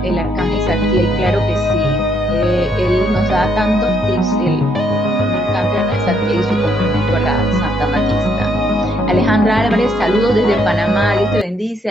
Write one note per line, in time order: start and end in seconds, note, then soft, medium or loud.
0.00 4.73 G#1 medium
0.00 11.41 G#3 medium
0.00 11.41 B3 medium
0.00 4.72 D#4 medium
0.10 0.19 G#3 medium
0.24 0.34 G#2 loud
0.39 0.48 C#3 medium
0.39 0.67 G#4 medium
0.53 0.67 G#2 medium
0.68 0.82 G#2 medium
0.68 1.28 B4 medium
0.82 0.92 G#3 medium
0.97 1.06 G#2 medium
1.12 1.21 C#3 medium
1.26 1.39 G#2 medium
1.26 2.42 D#5 loud
1.41 1.55 G#2 medium
1.55 1.65 G#3 medium
1.70 1.79 G#2 loud
1.84 1.94 C#3 medium
1.99 2.12 G#2 medium
2.14 2.27 G#2 medium
2.28 2.38 G#3 medium
2.43 2.52 G#2 loud
2.43 3.30 C#5 medium
2.57 2.67 C#3 medium
2.72 2.85 G#2 medium
2.86 3.00 G#2 medium
3.01 3.10 G#3 medium
3.15 3.25 G#2 loud
3.30 3.40 C#3 medium
3.30 4.14 D#5 medium
3.45 3.58 G#2 medium
3.59 3.73 G#2 medium
3.74 3.83 G#3 medium
3.88 3.98 F#3 medium
4.03 4.12 G#2 medium
4.17 4.27 F#3 medium
4.32 4.38 G#3 medium
4.46 4.52 D#3 medium
4.61 4.70 C#3 loud
4.75 11.41 G#1 medium
4.75 4.89 G#2 medium
4.75 11.41 C#4 medium
4.75 5.96 D#5 loud
4.90 5.04 G#2 medium
5.05 5.14 G#3 medium
5.19 5.29 G#2 loud
5.34 5.40 F#3 medium
5.49 5.62 G#2 medium
5.63 5.77 G#2 medium
5.78 5.87 G#3 medium
5.92 6.02 G#2 loud
5.92 6.50 A#4 medium
6.07 6.12 F#3 medium
6.21 6.35 G#2 medium
6.36 6.50 G#2 medium
6.50 6.60 G#3 medium
6.50 7.07 B4 medium
6.65 6.74 G#2 loud
6.80 6.85 F#3 medium
6.94 7.08 G#2 medium
7.09 7.23 G#2 medium
7.09 7.99 B4 medium
7.24 7.33 G#3 medium
7.38 7.47 G#2 loud
7.53 7.58 F#3 medium
7.67 7.80 G#2 medium
7.82 7.96 G#2 medium
7.96 8.05 G#3 medium
7.96 8.80 D#5 medium
8.11 8.20 G#2 loud
8.25 8.31 F#3 medium
8.40 8.53 G#2 medium
8.54 8.68 G#2 medium
8.69 8.79 G#3 medium
8.84 8.93 G#2 loud
8.99 9.04 F#3 medium
9.13 9.26 G#2 medium
9.28 9.41 G#2 medium
9.42 9.51 G#3 medium
9.57 9.66 G#2 loud
9.71 9.77 F#3 medium
9.71 10.01 G#4 medium
9.86 9.99 G#2 medium
10.00 10.14 G#2 medium
10.00 10.53 B4 medium
10.15 10.24 G#3 medium
10.30 10.39 G#2 loud
10.44 10.50 F#3 medium
10.51 10.58 E5 medium
10.58 10.72 G#2 medium
10.58 11.41 D#5 loud
10.73 10.87 G#2 medium
10.88 10.97 G#3 medium
11.02 11.11 G#2 loud
11.17 11.22 F#3 medium
11.31 11.41 G#2 medium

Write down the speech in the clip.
el arcángel Zadkiel, claro que sí. Eh, él nos da tantos tips, me encanta el arcángel Zadkiel y su complemento a la Santa Matista. Alejandra Álvarez, saludos desde Panamá, Dios te bendice,